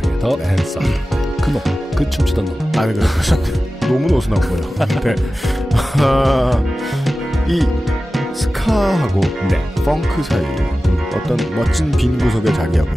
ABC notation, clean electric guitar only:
X:1
M:4/4
L:1/16
Q:1/4=111
K:F#
V:1 name="Clean electric guitar"
z16 | z16 | z16 | z [E,B,DA] [E,B,DB] z2 [E,B,DA] [E,B,DA] z3 [E,B,DA]2 [E,B,DA]2 z [E,B,DA] |
z [G,CEA] [G,CEc] z2 [G,CEA] [G,CEA] z3 [G,CEA]2 z [G,CEA] [G,CEA] z | z [F,CEA] [F,CEc] z2 [F,CEA] [F,CEA] z3 [F,CEA]2 [F,CEA]2 z [F,CEA] |]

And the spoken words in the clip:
네. 예, The 네. Dancer. 네. 그 놈. 그 춤추던 놈. 아니, 그래, 놈은 어디서 나온 거예요? 네. 아, 이, 스카하고, 네. 펑크 사이에, 음. 어떤 멋진 빈 구석에 자리하고